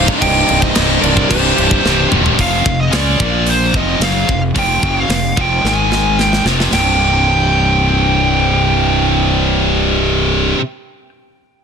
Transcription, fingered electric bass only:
0.22 C1
0.50 C1
0.77 C1
1.03 C1
1.31 C1
1.59 C1
1.85 C1
2.14 D#1
2.39 F1
2.65 F1
2.93 C#2
3.20 A#1
3.74 F1
4.00 F#1
4.29 F1
4.56 F1
4.83 F#1
5.09 F1
5.37 F1
5.64 G#1
6.45 F1
6.72 C1

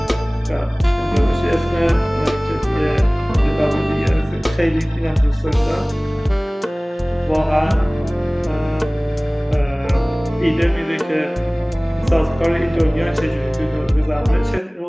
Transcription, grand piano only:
Already playing: F3 A3 A#3 D4 E5
1.11 G3 G#3
1.19 A3 C4 E5
3.29 A3 A#3
3.37 D4
3.41 E4
5.47 A4
5.51 A#2 D4
5.59 F5
7.65 G3
7.70 A3 D4
7.77 F4
9.84 C4 A4
9.92 D4 E4
12.02 A3 C4
12.10 E4
12.14 G4
14.21 A#3
14.25 D4 F5
14.32 A4

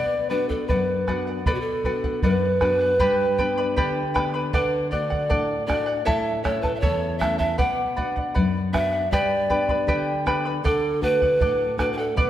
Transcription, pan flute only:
Already playing: D5
0.30 B4
0.49 A4
0.67 B4
1.47 A4
1.54 F#4
1.61 A4
2.23 B4
4.54 B4
4.91 D5
5.67 D5
6.06 E5
6.44 C#5
6.62 B4
6.75 E5
6.80 C#5
7.19 E5
7.38 E5
7.59 F#5
8.73 E5
9.12 D5
10.66 A4
11.03 B4
11.78 B4
11.93 B4
11.98 A4
12.18 B4

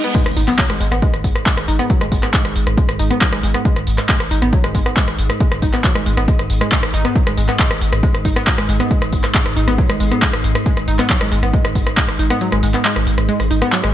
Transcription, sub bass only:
0.26 G#1
0.37 G#1
0.70 G#1
0.80 G#1
0.92 G#1
1.14 G#1
1.24 G#1
1.57 G#1
1.68 G#1
2.01 G#1
2.12 G#1
2.45 G#1
2.56 G#1
2.67 G#1
2.89 G#1
3.00 G#1
3.33 G#1
3.43 G#1
3.76 G#1
3.87 G#1
4.20 G#1
4.31 G#1
4.42 G#1
4.64 G#1
4.75 G#1
5.08 G#1
5.19 G#1
5.52 G#1
5.62 G#1
5.95 G#1
6.06 G#1
6.17 G#1
6.39 G#1
6.50 G#1
6.83 G#1
6.94 G#1
7.27 G#1
7.37 G#1
7.71 G#1
7.81 G#1
7.92 G#1
8.14 G#1
8.25 G#1
8.58 G#1
8.69 G#1
9.02 G#1
9.13 G#1
9.46 G#1
9.56 G#1
9.68 G#1
9.90 G#1
10.00 G#1
10.33 G#1
10.44 G#1
10.77 G#1
10.88 G#1
11.21 G#1
11.32 G#1
11.43 G#1
11.65 G#1
11.75 G#1
12.08 G#1
12.19 G#1
12.52 G#1
12.63 G#1
12.96 G#1
13.07 G#1
13.18 G#1
13.40 G#1
13.51 G#1
13.84 G#1

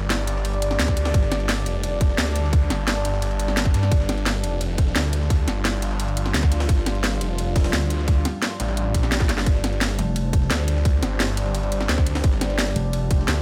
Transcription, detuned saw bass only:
Already playing: G1
0.79 D2
1.14 G1
1.66 F1
2.18 D2
2.70 G1
3.05 G1
3.22 G1
3.74 G2
3.92 G1
4.44 F1
4.96 D2
5.48 G1
6.34 D2
6.69 G1
7.21 F1
7.73 D2
8.60 A1
8.94 A#1
9.29 G1
9.46 G1
10.50 D2
11.03 G1
11.89 D2
12.24 G1
13.28 D2

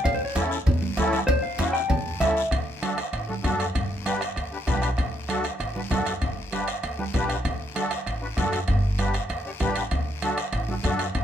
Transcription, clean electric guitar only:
0.04 F5
0.14 C5
0.25 C#5
1.27 C5
1.43 F5
1.73 G5
1.89 A5
2.20 E5

